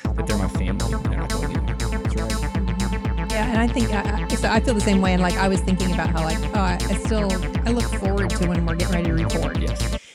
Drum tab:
HH |--o---o---o---o-|-oo---o---o---o-|--o---o---o---o-|-oo---o---o---o-|
BD |o---o---o---o---|o---o---o---o---|o---o---o---o---|o---o---o---o---|

HH |-xox--ox--ox-xox|
BD |o---o---o---o---|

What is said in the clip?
that they're my family and they're not going anywhere. That's right. Mm-hmm. Yeah, and I think I, I, so. I feel the same way, and like I was thinking about how like oh, I, I still I look forward to when we're getting ready to mm-hmm. record. Yes.